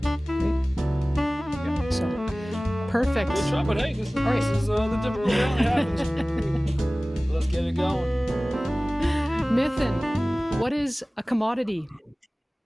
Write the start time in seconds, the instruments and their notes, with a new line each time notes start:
0.02 upright bass D2, trombone D4, tenor saxophone D4, hi-hat pedal, ride
0.26 trombone E4, tenor saxophone E4, ride
0.40 upright bass C2, ride
0.64 ride
0.77 upright bass C#2, grand piano F#3 B3 E4 A4 D5, hi-hat pedal, ride
1.01 ride
1.15 upright bass D2, trombone D4, tenor saxophone D4, ride
1.39 trombone E4, tenor saxophone E4
1.47 trombone D4, tenor saxophone D4
1.52 upright bass E2, trombone C#4, hi-hat pedal, ride
1.56 tenor saxophone C#4
1.65 trombone D4, tenor saxophone D4
1.76 trombone B3, kick, ride
1.81 tenor saxophone B3
1.90 upright bass F#2, grand piano F#3 B3 E4 A4 C#5
2.14 trombone A3, tenor saxophone A3, muted upright bass stroke
2.27 upright bass F2, trombone G#3, tenor saxophone G#3, hi-hat pedal, ride
2.51 trombone A3, tenor saxophone A3, snare, ride
2.65 upright bass F#2, ride
3.03 upright bass D2, trombone C#4, tenor saxophone C#4, hi-hat pedal, ride
3.27 grand piano F#3 B3 E4 A4 C#5, trombone D4, tenor saxophone D4, kick, ride
3.40 upright bass C#2, ride
3.65 grand piano E3 A3 D4 G#4 B4, ride
3.79 upright bass B1, hi-hat pedal, ride
3.92 snare
4.02 snare, ride
4.15 upright bass A1, trombone C#4, tenor saxophone C#4, ride
4.40 snare
4.53 upright bass G#1, hi-hat pedal, ride
4.67 trombone G#3
4.71 tenor saxophone G#3, trombone A3
4.77 tenor saxophone A3, muted upright bass stroke, kick, ride
4.91 upright bass A1
5.14 trombone G#3, tenor saxophone G#3, muted upright bass stroke
5.28 upright bass C#2, trombone F#3, tenor saxophone F#3, grand piano A3 D4 G#4 C#5 E5, hi-hat pedal, ride
5.60 trombone D3, tenor saxophone D3
5.66 upright bass F#2, trombone E3, tenor saxophone E3, ride
5.90 kick
6.03 upright bass D2, hi-hat pedal, ride
6.28 ride
6.40 upright bass C#2, ride
6.66 snare
6.78 upright bass D2, grand piano E3 A3 D4 G#4 B4, hi-hat pedal, ride
7.02 ride
7.16 upright bass C2, ride
7.40 snare
7.53 upright bass E2, hi-hat pedal, ride
7.76 tenor saxophone D4, ride
7.90 upright bass C2, ride
7.94 tenor saxophone B3
8.27 upright bass B1, grand piano F3 A#3 D#4 G#4 C#5, hi-hat pedal, ride
8.51 grand piano F#3 B3 E4 A4 D5, tenor saxophone C4, muted upright bass stroke, ride
8.65 upright bass G1, tenor saxophone D4, ride
8.88 ride
9.02 upright bass D2, hi-hat pedal, ride
9.26 tenor saxophone E4, ride
9.39 upright bass B1, ride
9.43 tenor saxophone C4
9.64 muted upright bass stroke
9.77 upright bass A1, grand piano F#3 B3 E4 A4 D5, hi-hat pedal, ride
10.01 tenor saxophone D4, muted upright bass stroke, ride
10.15 upright bass G1, tenor saxophone E4, ride
10.38 muted upright bass stroke
10.51 upright bass C2, grand piano A3 D4 G4 C5 F#5, hi-hat pedal, ride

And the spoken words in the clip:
right? Yeah. So, perfect. Good try, but hey, this is All right. this is uh, the difficult round. It happens. Let's get it going. Mithin, what is a commodity?